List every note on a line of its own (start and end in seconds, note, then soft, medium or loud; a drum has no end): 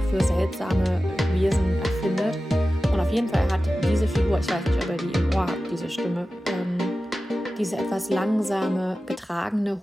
0.00 0.12 G#1 loud
0.00 0.18 G#3 medium
0.00 0.17 C4 medium
0.00 0.18 D#4 medium
0.00 2.80 D#4 medium
0.00 0.18 G#4 medium
0.00 0.18 C5 medium
0.20 0.45 D#2 loud
0.20 2.81 D#3 medium
0.20 0.66 A#3 medium
0.20 0.66 D#4 medium
0.20 0.66 G4 medium
0.20 2.81 G4 medium
0.20 2.81 A#4 medium
0.20 0.66 A#4 loud
0.20 0.43 C5 loud
0.20 kick loud
0.20 closed hi-hat medium
0.53 closed hi-hat medium
0.70 1.08 F2 medium
0.70 0.84 A#3 medium
0.70 0.85 D#4 medium
0.70 0.85 G4 medium
0.70 0.81 A#4 medium
0.70 0.85 A#4 medium
0.70 kick medium
0.86 closed hi-hat medium
1.03 1.14 G4 medium
1.19 1.44 D#2 medium
1.19 1.35 A#3 medium
1.19 1.35 D#4 medium
1.19 1.31 G4 medium
1.19 1.35 G4 medium
1.19 1.35 A#4 medium
1.19 snare loud
1.19 clap loud
1.19 closed hi-hat soft
1.52 1.77 D#2 loud
1.52 1.98 A#3 loud
1.52 1.98 D#4 medium
1.52 1.98 G4 medium
1.52 1.99 A#4 loud
1.52 1.98 A#4 loud
1.52 kick loud
1.52 closed hi-hat medium
1.85 kick medium
1.85 snare loud
1.85 clap medium
1.85 closed hi-hat medium
2.02 2.47 A#3 medium
2.02 2.47 D#4 medium
2.02 2.47 G4 medium
2.02 2.47 A#4 medium
2.18 2.30 D#5 medium
2.18 cross-stick loud
2.18 closed hi-hat medium
2.50 2.76 D#2 loud
2.50 2.81 A#3 medium
2.50 2.81 D#4 medium
2.50 2.81 G4 medium
2.50 2.81 A#4 medium
2.50 2.63 D#5 medium
2.50 closed hi-hat medium
2.83 3.09 D2 loud
2.83 5.45 D3 medium
2.83 5.45 A#3 medium
2.83 3.30 C4 loud
2.83 5.45 C4 medium
2.83 3.30 D4 medium
2.83 5.45 F4 loud
2.83 3.30 F4 medium
2.83 3.30 A#4 loud
2.83 3.07 D5 loud
2.83 kick loud
2.83 closed hi-hat medium
3.17 closed hi-hat medium
3.34 3.72 D#2 loud
3.34 3.48 C4 medium
3.34 3.48 D4 medium
3.34 3.49 F4 medium
3.34 3.49 A#4 medium
3.34 3.45 C5 medium
3.34 kick medium
3.50 closed hi-hat medium
3.67 3.78 D5 medium
3.83 4.08 D2 medium
3.83 3.99 C4 medium
3.83 3.99 D4 medium
3.83 3.99 F4 medium
3.83 3.99 A#4 medium
3.83 3.95 C5 medium
3.83 closed hi-hat soft
4.15 4.41 D2 loud
4.15 4.62 C4 loud
4.15 4.62 D4 medium
4.15 4.62 F4 medium
4.15 4.28 A#4 medium
4.15 4.62 A#4 loud
4.15 kick loud
4.15 closed hi-hat medium
4.48 snare loud
4.48 clap medium
4.48 closed hi-hat medium
4.66 5.11 C4 medium
4.66 5.11 D4 medium
4.66 5.11 F4 medium
4.66 4.77 A#4 medium
4.66 5.11 A#4 medium
4.66 kick loud
4.81 snare medium
4.81 closed hi-hat medium
4.99 snare medium
5.14 5.40 D2 loud
5.14 5.45 C4 medium
5.14 5.45 D4 medium
5.14 5.45 F4 medium
5.14 5.45 A#4 medium
5.14 snare medium
5.14 closed hi-hat medium
5.32 snare medium
5.47 5.94 A#3 medium
5.47 5.94 D4 medium
5.47 5.94 G4 medium
5.47 5.94 A#4 loud
5.98 6.12 A#3 medium
5.98 6.12 D4 medium
5.98 6.12 G4 medium
5.98 6.12 A#4 medium
6.46 6.62 A#3 medium
6.46 6.62 D4 medium
6.46 6.62 G4 medium
6.46 6.62 A#4 medium
6.46 snare loud
6.46 clap medium
6.79 7.26 A#3 loud
6.79 7.26 D4 medium
6.79 7.26 G4 medium
6.79 7.26 A#4 loud
7.12 snare loud
7.12 clap medium
7.30 7.75 A#3 medium
7.30 7.75 D4 medium
7.30 7.75 G4 medium
7.30 7.75 A#4 medium
7.45 cross-stick medium
7.78 8.09 A#3 medium
7.78 8.09 D4 medium
7.78 8.09 G4 medium
7.78 8.09 A#4 medium
8.11 8.57 C4 loud
8.11 8.57 D#4 medium
8.11 8.58 G#4 medium
8.11 8.58 C5 loud
8.62 8.76 C4 medium
8.62 8.76 D#4 medium
8.62 8.76 G#4 medium
8.62 8.76 C5 medium
9.10 9.17 C4 medium
9.10 9.17 D#4 medium
9.10 9.17 G#4 medium
9.10 9.17 C5 medium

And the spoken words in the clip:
für seltsame Wesen erfindet. Und auf jeden Fall hat diese Figur, ich weiß nicht, ob er die im Ohr hat, diese Stimme, ähm, diese etwas langsame, getragene,